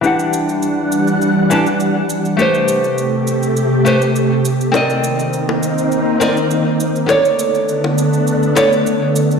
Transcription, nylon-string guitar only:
X:1
M:4/4
L:1/16
Q:1/4=102
K:Em
V:1 name="Nylon-string guitar"
[E,DGf]8- [E,DGf]2 [E,DGa] z4 z | [A,GBc]8- [A,GBc]2 [A,GBc] z4 z | [C_Bd_e]8- [CBde]2 [CBde] z4 z | [B,A^cd]8- [B,Acd]2 [B,Acd] z4 z |]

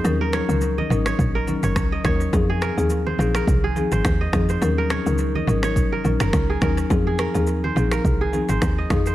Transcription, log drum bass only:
X:1
M:4/4
L:1/16
Q:"Swing 16ths" 1/4=105
K:Ebdor
V:1 name="Log drum bass" clef=bass
E,,3 D,,3 A,,,2 B,,,3 G,,, D,,2 E,,2 | F,,3 E,,3 B,,,2 C,,3 A,,, E,,2 F,,2 | E,,3 D,,3 A,,,4 B,,, G,,, D,,2 E,,2 | F,,3 E,,3 B,,,2 C,,3 A,,, E,,2 F,,2 |]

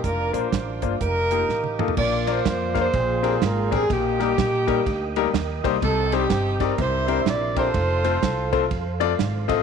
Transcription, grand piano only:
X:1
M:4/4
L:1/8
Q:"Swing" 1/4=125
K:Bb
V:1 name="Grand piano"
z [B,DFB] z [B,DFc] z [B,EFG] z [B,EFA] | z [B,DFBd] z [B,DFBf] z [CDG_AB] z [CDGAB] | z [G,B,EGB] z [G,B,EGB] z [G,B,EGB] z [G,B,EGc] | z [G,CEGc] z [G,CEGd] z [CD=EGB] z [CDEGB] |
z [A,CFAc] z [A,CFAc] z [A,CFAd] z [A,CFAe] |]
V:2 name="Grand piano" clef=bass
z8 | B,,3 z B,,3 z | B,,3 z4 z | C,3 z C,3 z |
z8 |]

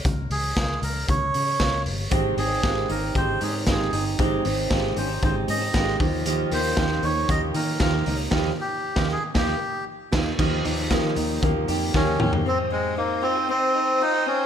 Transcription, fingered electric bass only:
X:1
M:4/4
L:1/16
Q:1/4=116
K:Ab
V:1 name="Fingered electric bass" clef=bass
D,,2 D,,2 D,,2 D,,2 D,,2 D,2 D,,2 G,,,2 | A,,,2 A,,,2 A,,,2 A,,,2 A,,,2 A,,2 A,,,2 G,,,2 | A,,,2 A,,,2 A,,,2 A,,,2 A,,,2 A,,2 A,,,2 E,,2- | E,,2 E,,2 E,,2 E,,2 E,,2 E,2 E,,2 D,,2 |
E,,2 z3 E,,2 z E,,2 z4 E,,2 | E,,2 E,,3 z E,,2 E,,2 F,,2 E,,2 E,,2 | z16 |]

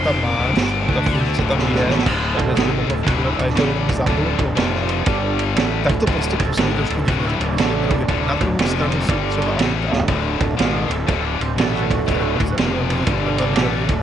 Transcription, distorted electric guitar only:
X:1
M:4/4
L:1/8
Q:"Swing" 1/4=120
K:G
V:1 name="Distorted electric guitar" clef=bass
[=F,,C,=F,] [D,,A,,D,] [G,,D,G,] [D,A,D]2 [D,,A,,D,]2 [A,,E,A,] | [D,,A,,D,] [D,,A,,] [^G,,_E,^G,] [D,,A,,] [D,,A,,D,] [D,,A,,] [A,,=E,A,] [D,,A,,] | [D,,A,,D,] [D,,A,,] [=F,,C,=F,]2 [G,,D,G,]2 [A,,E,A,] [D,,A,,] | [D,,A,,D,] [D,,A,,] [^G,,_E,^G,] [D,,A,,] [D,,A,,D,] [D,,A,,] [A,,=E,A,] [D,,A,,] |
[D,,A,,D,] [D,,A,,] [=F,,C,=F,]2 [G,,D,G,]2 [A,,E,A,] [D,,A,,] | [D,,A,,D,] [D,,A,,] [^G,,_E,^G,] [D,,A,,] [D,,A,,D,] [D,,A,,] [A,,=E,A,] [D,,A,,] | [D,,A,,D,] [D,,A,,] [=F,,C,=F,]2 [G,,D,G,]2 [A,,E,A,] [D,,A,,] |]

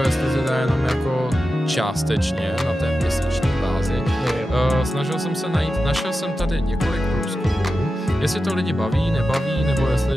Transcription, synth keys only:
X:1
M:4/4
L:1/16
Q:1/4=71
K:F#dor
V:1 name="Synth keys"
[^A,CD^EF]2 z [^E,A,CDG]2 z [D,A,CDF]6- [D,A,CDF] z [A,CDEF]2 | [F,A,CEG]2 z [F,A,CEg]2 z [F,A,CEG]3 z [F,A,CEG]4- [F,A,CEG] z | [F,A,CEG]2 z [F,A,CEg]2 z [F,A,CEG]6- [F,A,CEG] z [F,A,CEA]2 |]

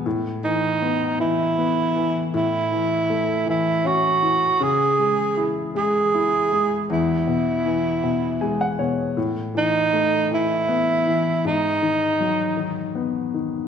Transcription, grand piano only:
X:1
M:6/8
L:1/16
Q:3/8=53
K:Alyd
V:1 name="Grand piano"
z12 | z12 | z12 | z8 g f c2 |
z12 | z12 |]
V:2 name="Grand piano" clef=bass
A,,2 E,2 B,2 E,2 B,2 E,2 | A,,2 E,2 A,2 E,2 C2 E,2 | C,2 G,2 E2 G,2 E2 G,2 | E,,2 B,,2 E,2 B,,2 G,2 B,,2 |
A,,2 E,2 A,2 E,2 B,2 E,2 | G,,2 D,2 F,2 D,2 B,2 D,2 |]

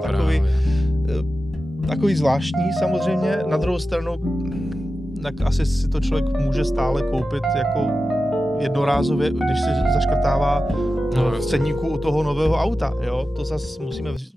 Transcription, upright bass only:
X:1
M:4/4
L:1/8
Q:"Swing" 1/4=68
K:Bbmix
V:1 name="Upright bass" clef=bass
C,,3 E,, F,,4 | B,,,2 A,,,2 F,,,4 | =A,,,4 D,,2 ^F,,,2 | G,,,4 B,,,2- (3B,,, F,, D,, |]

